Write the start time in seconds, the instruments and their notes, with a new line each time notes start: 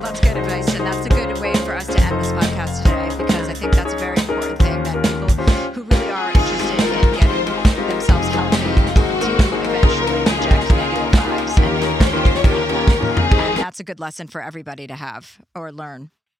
Already playing: grand piano G#1 G#2
0.04 grand piano C5 D#5, closed hi-hat
0.14 snare
0.23 grand piano C2 C3, kick, closed hi-hat
0.35 grand piano D#4 F#4 G#4 C5
0.49 closed hi-hat
0.67 snare, closed hi-hat
0.79 grand piano D#4 F#4 G#4 C5
0.92 closed hi-hat
1.10 grand piano C#2 C#3 C#4 F4 G#4 C5, kick, closed hi-hat
1.35 closed hi-hat
1.44 grand piano C#4 F4 G#4 C5
1.54 snare, closed hi-hat
1.80 closed hi-hat
1.88 grand piano C#4 F4 G#4 C5, snare
1.98 grand piano F1 F2, kick, closed hi-hat
2.10 grand piano D#4 F4 A4 C5
2.23 closed hi-hat
2.41 grand piano D#5, snare, closed hi-hat
2.67 grand piano F5, closed hi-hat
2.85 grand piano C#2 C#3 C#4 D#4 G#4 C5, kick, closed hi-hat
3.10 closed hi-hat
3.19 grand piano C#4 D#4 G#4 C5
3.29 snare, closed hi-hat
3.55 closed hi-hat
3.63 grand piano C#4 D#4 G#4 A#4
3.73 kick, closed hi-hat
3.85 grand piano C#4 D#4 G#4 C#5
3.98 closed hi-hat
4.16 snare, closed hi-hat
4.28 grand piano C#4 D#4 G#4 A#4
4.42 closed hi-hat
4.59 grand piano D#2 D#3 C#4 F4 G4 C5, kick, closed hi-hat
4.85 closed hi-hat
4.94 grand piano C#4 F4 G4 A#4
5.04 snare, closed hi-hat
5.28 kick, closed hi-hat
5.38 grand piano C#4 F4 G4 C5
5.48 grand piano C#4 F4 G4 C5, kick, snare, crash
5.91 grand piano C#4 F4 G4 A#4, kick, snare, crash
6.16 string section C4 F4 G#4
6.35 grand piano G#1 G#2 G#3 C4 D#4 F4 G#4, kick, crash
6.59 grand piano G#3 C4 D#4 F4 G4, snare, ride
6.78 string section D#4 F4 A#4, snare, ride
6.90 grand piano G#3 C4 D#4 F4 A#4
7.03 kick, ride
7.12 string section G#4, snare
7.22 grand piano G#3 C4 D#4 F4 G4, string section D#4 F4 C5, kick, ride
7.46 grand piano G#3 C4 D#4 F4 G4, ride
7.57 string section G#4
7.65 string section D#4 F4 A#4, kick, snare, ride
7.78 grand piano G#3 C4 D#4 F4 G4
7.90 ride
8.01 string section A#4
8.08 grand piano F1 F2 G#3 C4 D#4 F4 G4, string section C4 D#4 G#4, kick, ride
8.33 grand piano G#3 C4 D#4 F4 G#4, ride
8.52 string section C4 D#4 G4, snare, ride
8.65 grand piano G#3 C4 D#4 F4 G4
8.77 kick, ride
8.86 string section F4, snare
8.96 grand piano G#1 G#2 A#3 C4 D#4 F#4 G#4, string section A#3 C4 F#4, kick, ride
9.21 grand piano A#3 C4 D#4 F#4 A#4, ride
9.39 kick, snare, ride
9.52 grand piano A#3 C4 D#4 F#4 G#4
9.64 string section D#4 F4 A#4, ride
9.83 grand piano C#2 C#3 A#3 C#4 D#4 F4 G#4, kick, ride
10.07 grand piano A#3 C#4 D#4 F4 A#4, ride
10.26 string section D#4 F4 G#4, snare, ride
10.39 grand piano A#3 C#4 D#4 F4 G4
10.51 kick, ride
10.60 string section A#4, snare
10.70 grand piano A#3 C#4 D#4 F4 G#4, string section D#4 F4 G#4, kick, ride
10.95 grand piano A#3 C#4 D#4 F4 A#4, ride
11.06 string section A#4
11.13 string section D#4 F4 G#4, kick, snare, ride
11.26 grand piano A#3 C#4 D#4 F4 G4
11.38 ride
11.49 string section G#4
11.57 grand piano D#2 D#3 A#3 C#4 D#4 F4 G4, string section C#4 G4 A#4, kick, ride
11.81 grand piano A#3 C#4 D#4 F4 G4, snare, ride
12.00 string section F4 G4 C5, kick, snare, ride
12.13 grand piano A#3 C#4 D#4 F4 A#4
12.25 kick, ride
12.35 string section C#5, snare
12.44 grand piano A#3 C#4 D#4 F4 G4, string section C#4 G4 A#4, kick, ride
12.69 grand piano A#3 C#4 D#4 F4 G4, ride
12.88 kick, snare
13.00 grand piano A#3 C#4 D#4 F4 A#4, mid tom
13.13 string section C4 D#4 G#4
13.17 floor tom
13.31 grand piano G#1 G#2 G#3 C4 D#4 G4 G#4, kick, crash
13.56 grand piano G#3 C4 D#4 G4 A#4, snare, ride